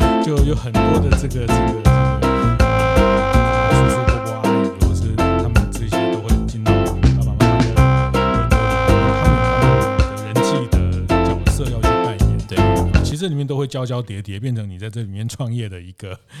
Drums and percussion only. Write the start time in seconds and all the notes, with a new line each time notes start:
0.01 kick, closed hi-hat, cabasa
0.22 closed hi-hat
0.37 kick, closed hi-hat, cabasa
0.57 closed hi-hat
0.75 closed hi-hat, cabasa
0.94 closed hi-hat, cabasa
1.12 kick, cross-stick, closed hi-hat
1.31 closed hi-hat, cabasa
1.48 closed hi-hat, cabasa
1.68 closed hi-hat
1.85 kick, closed hi-hat, cabasa
2.05 closed hi-hat
2.23 closed hi-hat, cabasa
2.42 closed hi-hat
2.60 kick, cross-stick, closed hi-hat, cabasa
2.79 closed hi-hat, cabasa
2.96 kick, cross-stick, closed hi-hat, cabasa
3.17 closed hi-hat
3.33 kick, closed hi-hat, cabasa
3.53 closed hi-hat
3.71 closed hi-hat, cabasa
3.90 closed hi-hat, cabasa
4.07 kick, cross-stick, closed hi-hat
4.26 closed hi-hat, cabasa
4.44 closed hi-hat, cabasa
4.64 closed hi-hat
4.81 kick, closed hi-hat, cabasa
5.02 closed hi-hat
5.19 closed hi-hat, cabasa
5.39 closed hi-hat
5.55 kick, cross-stick, closed hi-hat, cabasa
5.75 closed hi-hat, cabasa
5.92 closed hi-hat, cabasa
6.13 closed hi-hat
6.29 kick, closed hi-hat, cabasa
6.48 closed hi-hat
6.66 closed hi-hat, cabasa
6.86 closed hi-hat, cabasa
7.03 kick, snare
7.21 cabasa
7.41 snare, cabasa
7.60 snare
7.77 kick, closed hi-hat, cabasa
7.97 closed hi-hat
8.14 closed hi-hat, cabasa
8.34 closed hi-hat
8.51 kick, cross-stick, closed hi-hat, cabasa
8.70 closed hi-hat, cabasa
8.88 kick, cross-stick, closed hi-hat, cabasa
9.09 closed hi-hat
9.24 kick, closed hi-hat, cabasa
9.44 closed hi-hat
9.62 closed hi-hat, cabasa
9.81 closed hi-hat, cabasa
9.99 kick, cross-stick, closed hi-hat
10.17 closed hi-hat, cabasa
10.35 closed hi-hat, cabasa
10.55 closed hi-hat
10.72 kick, closed hi-hat, cabasa
10.92 closed hi-hat
11.09 closed hi-hat, cabasa
11.29 closed hi-hat
11.46 kick, cross-stick, closed hi-hat, cabasa
11.65 closed hi-hat, cabasa
11.83 kick, closed hi-hat, cabasa
12.04 closed hi-hat
12.19 kick, closed hi-hat, cabasa
12.39 closed hi-hat
12.56 cross-stick, closed hi-hat, cabasa
12.76 closed hi-hat, cabasa
12.94 kick, cross-stick, closed hi-hat